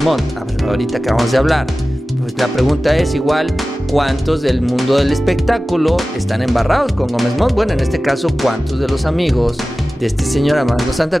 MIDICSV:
0, 0, Header, 1, 5, 480
1, 0, Start_track
1, 0, Tempo, 600000
1, 474, Time_signature, 4, 2, 24, 8
1, 8796, End_track
2, 0, Start_track
2, 0, Title_t, "Tine electric piano"
2, 0, Program_c, 0, 4
2, 0, Control_c, 0, 64, 127
2, 0, Note_on_c, 0, 60, 55
2, 0, Note_on_c, 0, 64, 51
2, 0, Note_on_c, 0, 65, 51
2, 0, Note_on_c, 0, 67, 63
2, 473, Note_on_c, 0, 59, 79
2, 475, Note_off_c, 0, 60, 0
2, 477, Note_off_c, 0, 64, 0
2, 479, Note_off_c, 0, 65, 0
2, 479, Note_on_c, 0, 62, 71
2, 480, Note_off_c, 0, 67, 0
2, 482, Control_c, 0, 64, 0
2, 486, Note_on_c, 0, 64, 68
2, 494, Note_on_c, 0, 67, 85
2, 633, Control_c, 0, 64, 127
2, 1884, Note_off_c, 0, 59, 0
2, 1888, Note_off_c, 0, 62, 0
2, 1891, Note_off_c, 0, 64, 0
2, 1895, Note_off_c, 0, 67, 0
2, 1918, Note_on_c, 0, 59, 55
2, 1922, Note_on_c, 0, 62, 53
2, 1925, Note_on_c, 0, 64, 49
2, 1929, Note_on_c, 0, 67, 64
2, 2388, Note_off_c, 0, 62, 0
2, 2389, Note_on_c, 0, 60, 80
2, 2392, Note_off_c, 0, 67, 0
2, 2396, Note_off_c, 0, 59, 0
2, 2397, Note_on_c, 0, 62, 72
2, 2400, Note_off_c, 0, 64, 0
2, 2402, Note_on_c, 0, 67, 72
2, 2403, Control_c, 0, 64, 0
2, 2409, Note_on_c, 0, 69, 86
2, 2526, Control_c, 0, 64, 127
2, 4040, Note_off_c, 0, 60, 0
2, 4044, Note_off_c, 0, 62, 0
2, 4046, Note_off_c, 0, 67, 0
2, 4050, Note_off_c, 0, 69, 0
2, 4069, Note_on_c, 0, 60, 68
2, 4076, Note_on_c, 0, 62, 68
2, 4081, Note_on_c, 0, 65, 63
2, 4085, Control_c, 0, 64, 0
2, 4088, Note_on_c, 0, 69, 78
2, 4203, Control_c, 0, 64, 127
2, 5758, Note_on_c, 0, 74, 66
2, 5904, Note_off_c, 0, 74, 0
2, 5913, Note_on_c, 0, 71, 73
2, 5959, Note_off_c, 0, 60, 0
2, 5963, Note_off_c, 0, 62, 0
2, 5965, Note_off_c, 0, 65, 0
2, 5969, Note_off_c, 0, 69, 0
2, 6140, Note_off_c, 0, 71, 0
2, 6154, Note_on_c, 0, 72, 65
2, 6228, Note_on_c, 0, 60, 72
2, 6234, Note_on_c, 0, 64, 70
2, 6241, Note_on_c, 0, 65, 65
2, 6244, Control_c, 0, 64, 0
2, 6248, Note_on_c, 0, 67, 84
2, 6380, Note_off_c, 0, 72, 0
2, 6389, Control_c, 0, 64, 127
2, 8119, Note_off_c, 0, 60, 0
2, 8122, Note_off_c, 0, 64, 0
2, 8125, Note_off_c, 0, 65, 0
2, 8129, Note_off_c, 0, 67, 0
2, 8148, Note_on_c, 0, 59, 77
2, 8155, Note_on_c, 0, 62, 72
2, 8161, Note_on_c, 0, 63, 59
2, 8163, Control_c, 0, 64, 0
2, 8167, Note_on_c, 0, 67, 88
2, 8213, Note_on_c, 0, 64, 68
2, 8225, Note_off_c, 0, 63, 0
2, 8325, Control_c, 0, 64, 127
2, 8796, Note_off_c, 0, 59, 0
2, 8796, Note_off_c, 0, 62, 0
2, 8796, Note_off_c, 0, 64, 0
2, 8796, Note_off_c, 0, 67, 0
2, 8796, End_track
3, 0, Start_track
3, 0, Title_t, "Fingered electric bass"
3, 0, Program_c, 1, 33
3, 151, Note_on_c, 1, 50, 82
3, 213, Note_off_c, 1, 50, 0
3, 392, Note_on_c, 1, 31, 81
3, 454, Note_off_c, 1, 31, 0
3, 475, Note_on_c, 1, 36, 100
3, 590, Note_off_c, 1, 36, 0
3, 870, Note_on_c, 1, 48, 101
3, 932, Note_off_c, 1, 48, 0
3, 1110, Note_on_c, 1, 36, 83
3, 1288, Note_off_c, 1, 36, 0
3, 1435, Note_on_c, 1, 36, 93
3, 1550, Note_off_c, 1, 36, 0
3, 1676, Note_on_c, 1, 48, 97
3, 1791, Note_off_c, 1, 48, 0
3, 2072, Note_on_c, 1, 48, 102
3, 2134, Note_off_c, 1, 48, 0
3, 2313, Note_on_c, 1, 36, 82
3, 2374, Note_off_c, 1, 36, 0
3, 2394, Note_on_c, 1, 29, 105
3, 2509, Note_off_c, 1, 29, 0
3, 2789, Note_on_c, 1, 41, 86
3, 2852, Note_off_c, 1, 41, 0
3, 3036, Note_on_c, 1, 29, 80
3, 3212, Note_off_c, 1, 29, 0
3, 3354, Note_on_c, 1, 29, 84
3, 3470, Note_off_c, 1, 29, 0
3, 3591, Note_on_c, 1, 41, 109
3, 3708, Note_off_c, 1, 41, 0
3, 3990, Note_on_c, 1, 41, 91
3, 4053, Note_off_c, 1, 41, 0
3, 4075, Note_on_c, 1, 31, 98
3, 4368, Note_off_c, 1, 31, 0
3, 4706, Note_on_c, 1, 43, 90
3, 4770, Note_off_c, 1, 43, 0
3, 4953, Note_on_c, 1, 43, 83
3, 5130, Note_off_c, 1, 43, 0
3, 5274, Note_on_c, 1, 31, 90
3, 5390, Note_off_c, 1, 31, 0
3, 5514, Note_on_c, 1, 43, 92
3, 5629, Note_off_c, 1, 43, 0
3, 5909, Note_on_c, 1, 43, 90
3, 5972, Note_off_c, 1, 43, 0
3, 6149, Note_on_c, 1, 33, 91
3, 6212, Note_off_c, 1, 33, 0
3, 6235, Note_on_c, 1, 38, 98
3, 6350, Note_off_c, 1, 38, 0
3, 6629, Note_on_c, 1, 50, 89
3, 6692, Note_off_c, 1, 50, 0
3, 6871, Note_on_c, 1, 38, 90
3, 7049, Note_off_c, 1, 38, 0
3, 7195, Note_on_c, 1, 38, 83
3, 7310, Note_off_c, 1, 38, 0
3, 7435, Note_on_c, 1, 50, 100
3, 7550, Note_off_c, 1, 50, 0
3, 7833, Note_on_c, 1, 50, 91
3, 7894, Note_off_c, 1, 50, 0
3, 8074, Note_on_c, 1, 31, 85
3, 8135, Note_off_c, 1, 31, 0
3, 8153, Note_on_c, 1, 36, 96
3, 8269, Note_off_c, 1, 36, 0
3, 8549, Note_on_c, 1, 48, 104
3, 8612, Note_off_c, 1, 48, 0
3, 8796, End_track
4, 0, Start_track
4, 0, Title_t, "Muted fingered electric bass strokes"
4, 720, Note_on_c, 9, 29, 46
4, 800, Note_off_c, 9, 29, 0
4, 958, Note_on_c, 9, 29, 48
4, 1038, Note_off_c, 9, 29, 0
4, 2640, Note_on_c, 9, 29, 48
4, 2720, Note_off_c, 9, 29, 0
4, 2883, Note_on_c, 9, 29, 46
4, 2963, Note_off_c, 9, 29, 0
4, 4556, Note_on_c, 9, 29, 48
4, 4636, Note_off_c, 9, 29, 0
4, 4798, Note_on_c, 9, 29, 46
4, 4878, Note_off_c, 9, 29, 0
4, 6479, Note_on_c, 9, 29, 42
4, 6559, Note_off_c, 9, 29, 0
4, 6718, Note_on_c, 9, 29, 43
4, 6798, Note_off_c, 9, 29, 0
4, 8396, Note_on_c, 9, 29, 47
4, 8476, Note_off_c, 9, 29, 0
4, 8634, Note_on_c, 9, 29, 50
4, 8714, Note_off_c, 9, 29, 0
4, 8796, End_track
5, 0, Start_track
5, 0, Title_t, "Drums"
5, 1, Note_on_c, 9, 39, 75
5, 81, Note_off_c, 9, 39, 0
5, 147, Note_on_c, 9, 38, 65
5, 151, Note_on_c, 9, 36, 93
5, 227, Note_off_c, 9, 38, 0
5, 231, Note_off_c, 9, 36, 0
5, 236, Note_on_c, 9, 42, 61
5, 316, Note_off_c, 9, 42, 0
5, 391, Note_on_c, 9, 42, 45
5, 471, Note_off_c, 9, 42, 0
5, 473, Note_on_c, 9, 42, 63
5, 474, Note_on_c, 9, 36, 118
5, 553, Note_off_c, 9, 42, 0
5, 554, Note_off_c, 9, 36, 0
5, 713, Note_on_c, 9, 42, 72
5, 793, Note_off_c, 9, 42, 0
5, 868, Note_on_c, 9, 36, 83
5, 870, Note_on_c, 9, 42, 53
5, 948, Note_off_c, 9, 36, 0
5, 950, Note_off_c, 9, 42, 0
5, 951, Note_on_c, 9, 42, 79
5, 953, Note_on_c, 9, 38, 115
5, 961, Note_on_c, 9, 39, 95
5, 1031, Note_off_c, 9, 42, 0
5, 1033, Note_off_c, 9, 38, 0
5, 1041, Note_off_c, 9, 39, 0
5, 1191, Note_on_c, 9, 42, 81
5, 1271, Note_off_c, 9, 42, 0
5, 1348, Note_on_c, 9, 38, 64
5, 1348, Note_on_c, 9, 42, 44
5, 1349, Note_on_c, 9, 36, 81
5, 1428, Note_off_c, 9, 38, 0
5, 1428, Note_off_c, 9, 42, 0
5, 1429, Note_off_c, 9, 36, 0
5, 1431, Note_on_c, 9, 42, 70
5, 1511, Note_off_c, 9, 42, 0
5, 1672, Note_on_c, 9, 42, 71
5, 1752, Note_off_c, 9, 42, 0
5, 1830, Note_on_c, 9, 42, 46
5, 1910, Note_off_c, 9, 42, 0
5, 1911, Note_on_c, 9, 42, 75
5, 1913, Note_on_c, 9, 38, 93
5, 1920, Note_on_c, 9, 39, 80
5, 1991, Note_off_c, 9, 42, 0
5, 1993, Note_off_c, 9, 38, 0
5, 2000, Note_off_c, 9, 39, 0
5, 2067, Note_on_c, 9, 38, 68
5, 2071, Note_on_c, 9, 36, 92
5, 2147, Note_off_c, 9, 38, 0
5, 2151, Note_off_c, 9, 36, 0
5, 2155, Note_on_c, 9, 36, 92
5, 2155, Note_on_c, 9, 42, 64
5, 2235, Note_off_c, 9, 36, 0
5, 2235, Note_off_c, 9, 42, 0
5, 2310, Note_on_c, 9, 42, 48
5, 2390, Note_off_c, 9, 42, 0
5, 2393, Note_on_c, 9, 36, 115
5, 2393, Note_on_c, 9, 42, 61
5, 2473, Note_off_c, 9, 36, 0
5, 2473, Note_off_c, 9, 42, 0
5, 2633, Note_on_c, 9, 42, 68
5, 2713, Note_off_c, 9, 42, 0
5, 2788, Note_on_c, 9, 36, 79
5, 2791, Note_on_c, 9, 42, 51
5, 2868, Note_off_c, 9, 36, 0
5, 2870, Note_off_c, 9, 42, 0
5, 2870, Note_on_c, 9, 42, 80
5, 2873, Note_on_c, 9, 38, 112
5, 2880, Note_on_c, 9, 39, 95
5, 2950, Note_off_c, 9, 42, 0
5, 2953, Note_off_c, 9, 38, 0
5, 2960, Note_off_c, 9, 39, 0
5, 3111, Note_on_c, 9, 42, 81
5, 3191, Note_off_c, 9, 42, 0
5, 3267, Note_on_c, 9, 36, 85
5, 3269, Note_on_c, 9, 38, 56
5, 3269, Note_on_c, 9, 42, 47
5, 3347, Note_off_c, 9, 36, 0
5, 3349, Note_off_c, 9, 38, 0
5, 3349, Note_off_c, 9, 42, 0
5, 3350, Note_on_c, 9, 42, 76
5, 3430, Note_off_c, 9, 42, 0
5, 3590, Note_on_c, 9, 36, 94
5, 3591, Note_on_c, 9, 42, 78
5, 3670, Note_off_c, 9, 36, 0
5, 3671, Note_off_c, 9, 42, 0
5, 3748, Note_on_c, 9, 42, 49
5, 3828, Note_off_c, 9, 42, 0
5, 3829, Note_on_c, 9, 42, 74
5, 3830, Note_on_c, 9, 38, 92
5, 3838, Note_on_c, 9, 39, 73
5, 3909, Note_off_c, 9, 42, 0
5, 3910, Note_off_c, 9, 38, 0
5, 3918, Note_off_c, 9, 39, 0
5, 3986, Note_on_c, 9, 38, 70
5, 3988, Note_on_c, 9, 36, 87
5, 4066, Note_off_c, 9, 38, 0
5, 4068, Note_off_c, 9, 36, 0
5, 4072, Note_on_c, 9, 42, 63
5, 4152, Note_off_c, 9, 42, 0
5, 4226, Note_on_c, 9, 42, 49
5, 4306, Note_off_c, 9, 42, 0
5, 4310, Note_on_c, 9, 36, 117
5, 4311, Note_on_c, 9, 42, 63
5, 4390, Note_off_c, 9, 36, 0
5, 4391, Note_off_c, 9, 42, 0
5, 4550, Note_on_c, 9, 42, 68
5, 4630, Note_off_c, 9, 42, 0
5, 4706, Note_on_c, 9, 36, 81
5, 4709, Note_on_c, 9, 42, 50
5, 4786, Note_off_c, 9, 36, 0
5, 4789, Note_off_c, 9, 42, 0
5, 4789, Note_on_c, 9, 42, 78
5, 4791, Note_on_c, 9, 38, 114
5, 4799, Note_on_c, 9, 39, 96
5, 4869, Note_off_c, 9, 42, 0
5, 4871, Note_off_c, 9, 38, 0
5, 4879, Note_off_c, 9, 39, 0
5, 5031, Note_on_c, 9, 42, 77
5, 5111, Note_off_c, 9, 42, 0
5, 5186, Note_on_c, 9, 36, 79
5, 5187, Note_on_c, 9, 38, 57
5, 5187, Note_on_c, 9, 42, 48
5, 5266, Note_off_c, 9, 36, 0
5, 5267, Note_off_c, 9, 38, 0
5, 5267, Note_off_c, 9, 42, 0
5, 5270, Note_on_c, 9, 42, 72
5, 5350, Note_off_c, 9, 42, 0
5, 5511, Note_on_c, 9, 36, 92
5, 5514, Note_on_c, 9, 42, 73
5, 5591, Note_off_c, 9, 36, 0
5, 5594, Note_off_c, 9, 42, 0
5, 5670, Note_on_c, 9, 42, 45
5, 5750, Note_off_c, 9, 42, 0
5, 5751, Note_on_c, 9, 42, 77
5, 5752, Note_on_c, 9, 38, 95
5, 5760, Note_on_c, 9, 39, 73
5, 5831, Note_off_c, 9, 42, 0
5, 5832, Note_off_c, 9, 38, 0
5, 5840, Note_off_c, 9, 39, 0
5, 5910, Note_on_c, 9, 36, 88
5, 5990, Note_off_c, 9, 36, 0
5, 5994, Note_on_c, 9, 36, 99
5, 5995, Note_on_c, 9, 42, 64
5, 6074, Note_off_c, 9, 36, 0
5, 6075, Note_off_c, 9, 42, 0
5, 6150, Note_on_c, 9, 42, 46
5, 6230, Note_off_c, 9, 42, 0
5, 6233, Note_on_c, 9, 36, 112
5, 6233, Note_on_c, 9, 42, 64
5, 6313, Note_off_c, 9, 36, 0
5, 6313, Note_off_c, 9, 42, 0
5, 6473, Note_on_c, 9, 42, 74
5, 6553, Note_off_c, 9, 42, 0
5, 6629, Note_on_c, 9, 36, 79
5, 6633, Note_on_c, 9, 42, 51
5, 6709, Note_off_c, 9, 36, 0
5, 6712, Note_off_c, 9, 42, 0
5, 6712, Note_on_c, 9, 42, 73
5, 6715, Note_on_c, 9, 38, 115
5, 6722, Note_on_c, 9, 39, 91
5, 6792, Note_off_c, 9, 42, 0
5, 6795, Note_off_c, 9, 38, 0
5, 6802, Note_off_c, 9, 39, 0
5, 6955, Note_on_c, 9, 42, 79
5, 7035, Note_off_c, 9, 42, 0
5, 7109, Note_on_c, 9, 36, 85
5, 7111, Note_on_c, 9, 38, 60
5, 7111, Note_on_c, 9, 42, 44
5, 7189, Note_off_c, 9, 36, 0
5, 7191, Note_off_c, 9, 38, 0
5, 7191, Note_off_c, 9, 42, 0
5, 7192, Note_on_c, 9, 42, 73
5, 7272, Note_off_c, 9, 42, 0
5, 7433, Note_on_c, 9, 36, 96
5, 7434, Note_on_c, 9, 42, 72
5, 7513, Note_off_c, 9, 36, 0
5, 7514, Note_off_c, 9, 42, 0
5, 7592, Note_on_c, 9, 42, 46
5, 7672, Note_off_c, 9, 42, 0
5, 7673, Note_on_c, 9, 42, 76
5, 7674, Note_on_c, 9, 38, 95
5, 7682, Note_on_c, 9, 39, 74
5, 7753, Note_off_c, 9, 42, 0
5, 7754, Note_off_c, 9, 38, 0
5, 7762, Note_off_c, 9, 39, 0
5, 7829, Note_on_c, 9, 38, 65
5, 7831, Note_on_c, 9, 36, 91
5, 7909, Note_off_c, 9, 38, 0
5, 7911, Note_off_c, 9, 36, 0
5, 7915, Note_on_c, 9, 42, 62
5, 7995, Note_off_c, 9, 42, 0
5, 8069, Note_on_c, 9, 42, 46
5, 8149, Note_off_c, 9, 42, 0
5, 8153, Note_on_c, 9, 36, 119
5, 8154, Note_on_c, 9, 42, 61
5, 8233, Note_off_c, 9, 36, 0
5, 8234, Note_off_c, 9, 42, 0
5, 8393, Note_on_c, 9, 42, 72
5, 8473, Note_off_c, 9, 42, 0
5, 8548, Note_on_c, 9, 36, 86
5, 8552, Note_on_c, 9, 42, 48
5, 8628, Note_off_c, 9, 36, 0
5, 8632, Note_off_c, 9, 42, 0
5, 8632, Note_on_c, 9, 42, 74
5, 8634, Note_on_c, 9, 38, 119
5, 8641, Note_on_c, 9, 39, 94
5, 8712, Note_off_c, 9, 42, 0
5, 8714, Note_off_c, 9, 38, 0
5, 8721, Note_off_c, 9, 39, 0
5, 8796, End_track
0, 0, End_of_file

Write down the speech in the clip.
Montt, ahorita acabamos de hablar. Pues la pregunta es igual, cuántos del mundo del espectáculo están embarrados con Gómez Montt. Bueno, en este caso, cuántos de los amigos de este señor Armando Santa